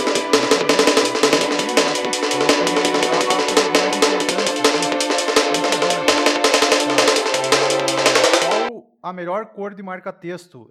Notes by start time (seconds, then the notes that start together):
Already playing: D4 E4 G4 B4
0.07 snare
0.15 kick, closed hi-hat
0.33 snare, closed hi-hat
0.43 snare
0.51 snare, closed hi-hat
0.61 kick
0.69 snare, closed hi-hat
0.79 snare, closed hi-hat
0.87 snare, closed hi-hat
0.97 snare, closed hi-hat
1.05 closed hi-hat
1.15 snare
1.23 snare, closed hi-hat
1.33 snare, closed hi-hat
1.41 D4 F#4 A4, kick, closed hi-hat
1.51 snare
1.59 kick, closed hi-hat
1.69 closed hi-hat
1.77 snare, closed hi-hat
1.87 snare
1.95 closed hi-hat
2.05 kick
2.13 closed hi-hat
2.23 snare
2.31 closed hi-hat
2.41 snare
2.49 snare, closed hi-hat
2.67 kick, closed hi-hat
2.77 snare
2.85 kick, closed hi-hat
2.94 snare
3.03 kick, closed hi-hat
3.12 snare
3.21 kick, closed hi-hat
3.30 kick, closed hi-hat
3.39 snare
3.48 kick, closed hi-hat
3.57 snare, closed hi-hat
3.75 snare, closed hi-hat
3.93 kick, closed hi-hat
4.02 snare, closed hi-hat
4.20 kick, closed hi-hat
4.29 D4 F4 C5, kick, closed hi-hat
4.38 snare
4.47 kick, closed hi-hat
4.56 closed hi-hat
4.64 snare, closed hi-hat
4.74 snare
4.82 closed hi-hat
4.92 kick
5.00 closed hi-hat
5.10 snare
5.18 closed hi-hat
5.28 snare
5.36 snare, closed hi-hat
5.54 kick, closed hi-hat
5.64 snare
5.72 kick, closed hi-hat
5.82 snare
5.90 kick, closed hi-hat
6.08 snare, closed hi-hat
6.18 snare
6.26 snare, closed hi-hat
6.36 kick
6.44 snare, closed hi-hat
6.54 snare, closed hi-hat
6.62 snare, closed hi-hat
6.72 snare, closed hi-hat
6.80 closed hi-hat
6.90 snare
6.98 snare, closed hi-hat
7.08 snare, closed hi-hat
7.16 E4 G4, kick, closed hi-hat
7.26 snare
7.34 kick, closed hi-hat
7.44 closed hi-hat
7.52 snare, closed hi-hat
7.62 snare
7.70 closed hi-hat
7.80 kick
7.88 closed hi-hat
7.98 snare
8.06 snare, closed hi-hat
8.15 snare, closed hi-hat
8.24 snare, closed hi-hat
8.33 snare, closed hi-hat
8.42 kick, closed hi-hat
8.51 snare